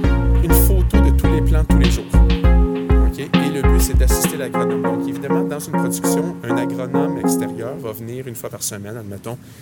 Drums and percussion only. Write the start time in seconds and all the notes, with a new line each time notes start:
0.04 kick
1.24 kick
1.84 cross-stick, snare
2.14 kick
2.30 snare
2.44 kick
2.90 kick
3.34 cross-stick, snare
3.64 kick
3.94 kick
4.24 cross-stick, snare